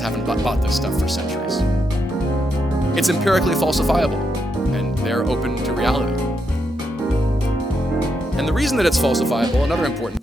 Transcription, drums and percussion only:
0.07 closed hi-hat medium
0.25 open hi-hat soft
0.37 kick soft
0.37 snare soft
0.37 open hi-hat soft
0.56 kick medium
0.67 cross-stick medium
0.67 closed hi-hat medium
0.87 open hi-hat soft
0.98 kick soft
0.98 open hi-hat soft
1.17 snare soft
1.28 closed hi-hat medium
1.48 open hi-hat soft
1.59 kick soft
1.59 open hi-hat soft
1.90 cross-stick medium
1.90 closed hi-hat medium
2.09 open hi-hat soft
2.20 kick soft
2.20 open hi-hat soft
2.51 closed hi-hat medium
2.71 open hi-hat soft
2.81 kick soft
2.81 open hi-hat soft
2.92 snare soft
3.02 snare soft
3.12 cross-stick medium
3.12 closed hi-hat medium
3.31 open hi-hat soft
3.42 kick soft
3.42 open hi-hat soft
3.73 closed hi-hat medium
4.04 kick soft
4.04 open hi-hat soft
4.34 cross-stick medium
4.34 closed hi-hat medium
4.53 open hi-hat soft
4.65 kick soft
4.65 open hi-hat soft
4.97 closed hi-hat medium
5.26 kick soft
5.26 open hi-hat soft
5.57 cross-stick medium
5.57 closed hi-hat medium
5.76 open hi-hat soft
5.87 kick soft
5.87 open hi-hat soft
6.18 closed hi-hat medium
6.38 open hi-hat soft
6.48 kick soft
6.48 open hi-hat medium
6.79 cross-stick medium
6.79 closed hi-hat medium
6.98 open hi-hat soft
7.10 kick soft
7.10 open hi-hat medium
7.41 closed hi-hat medium
7.60 open hi-hat soft
7.70 kick soft
7.70 open hi-hat soft
8.02 cross-stick medium
8.02 closed hi-hat medium
8.21 open hi-hat soft
8.32 kick soft
8.32 open hi-hat medium
8.51 kick soft
8.62 closed hi-hat medium
8.81 open hi-hat soft
8.92 kick soft
8.92 open hi-hat soft
9.42 snare medium
9.54 kick medium
9.54 crash medium
9.84 closed hi-hat medium
10.04 open hi-hat soft

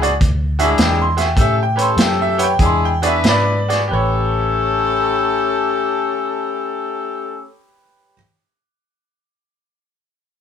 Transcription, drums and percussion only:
0.03 closed hi-hat medium
0.21 kick loud
0.21 closed hi-hat medium
0.59 closed hi-hat medium
0.78 snare loud
0.78 closed hi-hat medium
1.17 snare soft
1.17 closed hi-hat medium
1.37 kick loud
1.37 closed hi-hat medium
1.78 closed hi-hat medium
1.97 snare loud
1.97 closed hi-hat medium
2.39 closed hi-hat medium
2.59 kick loud
2.59 closed hi-hat medium
3.03 closed hi-hat medium
3.24 snare loud
3.24 closed hi-hat medium
3.70 snare soft
3.70 closed hi-hat medium

